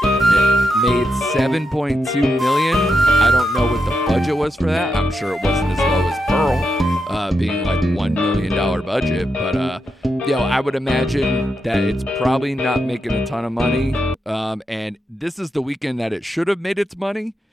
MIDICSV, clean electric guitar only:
0, 0, Header, 1, 3, 480
1, 0, Start_track
1, 0, Tempo, 678733
1, 257, Time_signature, 4, 2, 24, 8
1, 10002, End_track
2, 0, Start_track
2, 0, Title_t, "Clean electric guitar"
2, 0, Program_c, 0, 27
2, 14, Note_on_c, 0, 67, 76
2, 22, Note_on_c, 0, 70, 80
2, 24, Note_on_c, 0, 75, 90
2, 126, Note_off_c, 0, 75, 0
2, 134, Note_off_c, 0, 70, 0
2, 138, Note_off_c, 0, 67, 0
2, 253, Note_on_c, 0, 67, 89
2, 259, Note_on_c, 0, 70, 97
2, 263, Note_on_c, 0, 75, 86
2, 377, Note_off_c, 0, 67, 0
2, 380, Note_off_c, 0, 70, 0
2, 382, Note_off_c, 0, 75, 0
2, 616, Note_on_c, 0, 75, 66
2, 623, Note_on_c, 0, 70, 67
2, 625, Note_on_c, 0, 67, 52
2, 712, Note_off_c, 0, 75, 0
2, 715, Note_off_c, 0, 70, 0
2, 716, Note_off_c, 0, 67, 0
2, 855, Note_on_c, 0, 75, 78
2, 859, Note_on_c, 0, 70, 63
2, 865, Note_on_c, 0, 67, 55
2, 967, Note_off_c, 0, 67, 0
2, 971, Note_off_c, 0, 70, 0
2, 972, Note_off_c, 0, 75, 0
2, 1451, Note_on_c, 0, 67, 59
2, 1459, Note_on_c, 0, 70, 63
2, 1464, Note_on_c, 0, 77, 72
2, 1548, Note_off_c, 0, 67, 0
2, 1552, Note_off_c, 0, 70, 0
2, 1554, Note_off_c, 0, 77, 0
2, 1573, Note_on_c, 0, 75, 71
2, 1580, Note_on_c, 0, 70, 64
2, 1585, Note_on_c, 0, 67, 57
2, 1669, Note_off_c, 0, 75, 0
2, 1672, Note_off_c, 0, 70, 0
2, 1675, Note_off_c, 0, 67, 0
2, 1929, Note_on_c, 0, 67, 82
2, 1936, Note_on_c, 0, 70, 89
2, 1940, Note_on_c, 0, 75, 98
2, 2042, Note_off_c, 0, 75, 0
2, 2051, Note_off_c, 0, 70, 0
2, 2053, Note_off_c, 0, 67, 0
2, 2168, Note_on_c, 0, 63, 79
2, 2176, Note_on_c, 0, 69, 103
2, 2180, Note_on_c, 0, 74, 91
2, 2292, Note_off_c, 0, 63, 0
2, 2296, Note_off_c, 0, 69, 0
2, 2298, Note_off_c, 0, 74, 0
2, 2523, Note_on_c, 0, 74, 63
2, 2532, Note_on_c, 0, 69, 66
2, 2538, Note_on_c, 0, 63, 60
2, 2623, Note_off_c, 0, 74, 0
2, 2627, Note_off_c, 0, 69, 0
2, 2631, Note_off_c, 0, 63, 0
2, 2761, Note_on_c, 0, 74, 72
2, 2766, Note_on_c, 0, 69, 88
2, 2771, Note_on_c, 0, 63, 73
2, 2880, Note_off_c, 0, 63, 0
2, 2885, Note_off_c, 0, 69, 0
2, 2888, Note_off_c, 0, 74, 0
2, 3364, Note_on_c, 0, 63, 66
2, 3369, Note_on_c, 0, 69, 67
2, 3373, Note_on_c, 0, 75, 70
2, 3462, Note_off_c, 0, 63, 0
2, 3465, Note_off_c, 0, 69, 0
2, 3467, Note_off_c, 0, 75, 0
2, 3487, Note_on_c, 0, 74, 69
2, 3494, Note_on_c, 0, 69, 61
2, 3499, Note_on_c, 0, 63, 59
2, 3584, Note_off_c, 0, 74, 0
2, 3587, Note_off_c, 0, 69, 0
2, 3590, Note_off_c, 0, 63, 0
2, 3843, Note_on_c, 0, 63, 89
2, 3849, Note_on_c, 0, 69, 87
2, 3856, Note_on_c, 0, 74, 94
2, 3959, Note_off_c, 0, 74, 0
2, 3967, Note_off_c, 0, 69, 0
2, 3968, Note_off_c, 0, 63, 0
2, 4085, Note_on_c, 0, 63, 87
2, 4091, Note_on_c, 0, 69, 90
2, 4094, Note_on_c, 0, 74, 97
2, 4228, Note_off_c, 0, 63, 0
2, 4231, Note_off_c, 0, 69, 0
2, 4233, Note_off_c, 0, 74, 0
2, 4440, Note_on_c, 0, 74, 76
2, 4444, Note_on_c, 0, 69, 71
2, 4450, Note_on_c, 0, 63, 61
2, 4540, Note_off_c, 0, 74, 0
2, 4542, Note_off_c, 0, 69, 0
2, 4545, Note_off_c, 0, 63, 0
2, 4685, Note_on_c, 0, 74, 74
2, 4692, Note_on_c, 0, 69, 74
2, 4697, Note_on_c, 0, 63, 65
2, 4798, Note_off_c, 0, 63, 0
2, 4804, Note_off_c, 0, 69, 0
2, 4807, Note_off_c, 0, 74, 0
2, 5292, Note_on_c, 0, 63, 66
2, 5298, Note_on_c, 0, 69, 72
2, 5301, Note_on_c, 0, 75, 67
2, 5386, Note_off_c, 0, 63, 0
2, 5389, Note_off_c, 0, 69, 0
2, 5391, Note_off_c, 0, 75, 0
2, 5415, Note_on_c, 0, 74, 67
2, 5423, Note_on_c, 0, 69, 65
2, 5427, Note_on_c, 0, 63, 53
2, 5508, Note_off_c, 0, 74, 0
2, 5512, Note_off_c, 0, 69, 0
2, 5514, Note_off_c, 0, 63, 0
2, 5773, Note_on_c, 0, 63, 106
2, 5778, Note_on_c, 0, 69, 95
2, 5783, Note_on_c, 0, 74, 101
2, 5890, Note_off_c, 0, 74, 0
2, 5893, Note_off_c, 0, 63, 0
2, 5896, Note_off_c, 0, 69, 0
2, 6013, Note_on_c, 0, 67, 77
2, 6020, Note_on_c, 0, 70, 92
2, 6024, Note_on_c, 0, 75, 91
2, 6134, Note_off_c, 0, 67, 0
2, 6137, Note_off_c, 0, 70, 0
2, 6139, Note_off_c, 0, 75, 0
2, 6371, Note_on_c, 0, 75, 64
2, 6377, Note_on_c, 0, 70, 53
2, 6379, Note_on_c, 0, 67, 50
2, 6466, Note_off_c, 0, 75, 0
2, 6470, Note_off_c, 0, 67, 0
2, 6470, Note_off_c, 0, 70, 0
2, 6610, Note_on_c, 0, 75, 72
2, 6614, Note_on_c, 0, 70, 65
2, 6621, Note_on_c, 0, 67, 54
2, 6721, Note_off_c, 0, 67, 0
2, 6726, Note_off_c, 0, 70, 0
2, 6730, Note_off_c, 0, 75, 0
2, 7211, Note_on_c, 0, 67, 63
2, 7219, Note_on_c, 0, 70, 58
2, 7223, Note_on_c, 0, 77, 63
2, 7308, Note_off_c, 0, 67, 0
2, 7312, Note_off_c, 0, 70, 0
2, 7314, Note_off_c, 0, 77, 0
2, 7330, Note_on_c, 0, 75, 64
2, 7335, Note_on_c, 0, 70, 63
2, 7340, Note_on_c, 0, 67, 52
2, 7428, Note_off_c, 0, 75, 0
2, 7430, Note_off_c, 0, 70, 0
2, 7433, Note_off_c, 0, 67, 0
2, 7688, Note_on_c, 0, 67, 76
2, 7693, Note_on_c, 0, 70, 73
2, 7699, Note_on_c, 0, 75, 94
2, 7801, Note_off_c, 0, 75, 0
2, 7810, Note_off_c, 0, 70, 0
2, 7814, Note_off_c, 0, 67, 0
2, 7929, Note_on_c, 0, 67, 73
2, 7933, Note_on_c, 0, 70, 91
2, 7938, Note_on_c, 0, 75, 84
2, 8055, Note_off_c, 0, 67, 0
2, 8057, Note_off_c, 0, 70, 0
2, 8059, Note_off_c, 0, 75, 0
2, 8290, Note_on_c, 0, 75, 58
2, 8295, Note_on_c, 0, 70, 59
2, 8300, Note_on_c, 0, 67, 52
2, 8389, Note_off_c, 0, 75, 0
2, 8392, Note_off_c, 0, 70, 0
2, 8394, Note_off_c, 0, 67, 0
2, 8533, Note_on_c, 0, 75, 76
2, 8538, Note_on_c, 0, 70, 64
2, 8543, Note_on_c, 0, 67, 61
2, 8651, Note_off_c, 0, 67, 0
2, 8653, Note_off_c, 0, 70, 0
2, 8655, Note_off_c, 0, 75, 0
2, 8897, Note_on_c, 0, 67, 71
2, 8901, Note_on_c, 0, 70, 90
2, 8907, Note_on_c, 0, 75, 82
2, 9020, Note_off_c, 0, 67, 0
2, 9023, Note_off_c, 0, 70, 0
2, 9026, Note_off_c, 0, 75, 0
2, 9258, Note_on_c, 0, 75, 68
2, 9262, Note_on_c, 0, 70, 59
2, 9268, Note_on_c, 0, 67, 56
2, 9355, Note_off_c, 0, 75, 0
2, 9357, Note_off_c, 0, 70, 0
2, 9360, Note_off_c, 0, 67, 0
2, 9616, Note_on_c, 0, 67, 75
2, 9619, Note_on_c, 0, 70, 79
2, 9627, Note_on_c, 0, 75, 94
2, 9730, Note_off_c, 0, 75, 0
2, 9738, Note_off_c, 0, 70, 0
2, 9741, Note_off_c, 0, 67, 0
2, 9853, Note_on_c, 0, 63, 74
2, 9862, Note_on_c, 0, 69, 79
2, 9864, Note_on_c, 0, 74, 81
2, 9980, Note_off_c, 0, 63, 0
2, 9985, Note_off_c, 0, 69, 0
2, 9986, Note_off_c, 0, 74, 0
2, 10002, End_track
3, 0, Start_track
3, 0, Title_t, "Muted clean electric guitar strokes"
3, 135, Note_on_c, 9, 29, 51
3, 205, Note_off_c, 9, 29, 0
3, 496, Note_on_c, 9, 29, 39
3, 567, Note_off_c, 9, 29, 0
3, 733, Note_on_c, 9, 29, 35
3, 804, Note_off_c, 9, 29, 0
3, 976, Note_on_c, 9, 29, 35
3, 1047, Note_off_c, 9, 29, 0
3, 1097, Note_on_c, 9, 29, 43
3, 1167, Note_off_c, 9, 29, 0
3, 1222, Note_on_c, 9, 29, 34
3, 1293, Note_off_c, 9, 29, 0
3, 1340, Note_on_c, 9, 29, 49
3, 1411, Note_off_c, 9, 29, 0
3, 1810, Note_on_c, 9, 29, 47
3, 1881, Note_off_c, 9, 29, 0
3, 2051, Note_on_c, 9, 29, 51
3, 2122, Note_off_c, 9, 29, 0
3, 2410, Note_on_c, 9, 29, 37
3, 2481, Note_off_c, 9, 29, 0
3, 2648, Note_on_c, 9, 29, 39
3, 2718, Note_off_c, 9, 29, 0
3, 2889, Note_on_c, 9, 29, 37
3, 2959, Note_off_c, 9, 29, 0
3, 3006, Note_on_c, 9, 29, 41
3, 3077, Note_off_c, 9, 29, 0
3, 3123, Note_on_c, 9, 29, 42
3, 3194, Note_off_c, 9, 29, 0
3, 3241, Note_on_c, 9, 29, 46
3, 3312, Note_off_c, 9, 29, 0
3, 3727, Note_on_c, 9, 29, 50
3, 3797, Note_off_c, 9, 29, 0
3, 3968, Note_on_c, 9, 29, 52
3, 4038, Note_off_c, 9, 29, 0
3, 4323, Note_on_c, 9, 29, 49
3, 4394, Note_off_c, 9, 29, 0
3, 4568, Note_on_c, 9, 29, 45
3, 4638, Note_off_c, 9, 29, 0
3, 4806, Note_on_c, 9, 29, 39
3, 4877, Note_off_c, 9, 29, 0
3, 4925, Note_on_c, 9, 29, 48
3, 4995, Note_off_c, 9, 29, 0
3, 5050, Note_on_c, 9, 29, 44
3, 5121, Note_off_c, 9, 29, 0
3, 5172, Note_on_c, 9, 29, 48
3, 5243, Note_off_c, 9, 29, 0
3, 5657, Note_on_c, 9, 29, 51
3, 5727, Note_off_c, 9, 29, 0
3, 5899, Note_on_c, 9, 29, 41
3, 5969, Note_off_c, 9, 29, 0
3, 6250, Note_on_c, 9, 29, 33
3, 6321, Note_off_c, 9, 29, 0
3, 6488, Note_on_c, 9, 29, 36
3, 6559, Note_off_c, 9, 29, 0
3, 6730, Note_on_c, 9, 29, 33
3, 6801, Note_off_c, 9, 29, 0
3, 6852, Note_on_c, 9, 29, 45
3, 6923, Note_off_c, 9, 29, 0
3, 6975, Note_on_c, 9, 29, 33
3, 7045, Note_off_c, 9, 29, 0
3, 7096, Note_on_c, 9, 29, 40
3, 7167, Note_off_c, 9, 29, 0
3, 7573, Note_on_c, 9, 29, 40
3, 7644, Note_off_c, 9, 29, 0
3, 7809, Note_on_c, 9, 29, 40
3, 7880, Note_off_c, 9, 29, 0
3, 8177, Note_on_c, 9, 29, 34
3, 8247, Note_off_c, 9, 29, 0
3, 8417, Note_on_c, 9, 29, 31
3, 8488, Note_off_c, 9, 29, 0
3, 8659, Note_on_c, 9, 29, 34
3, 8730, Note_off_c, 9, 29, 0
3, 8773, Note_on_c, 9, 29, 42
3, 8844, Note_off_c, 9, 29, 0
3, 9142, Note_on_c, 9, 29, 42
3, 9213, Note_off_c, 9, 29, 0
3, 9499, Note_on_c, 9, 29, 42
3, 9570, Note_off_c, 9, 29, 0
3, 9738, Note_on_c, 9, 29, 54
3, 9809, Note_off_c, 9, 29, 0
3, 10002, End_track
0, 0, End_of_file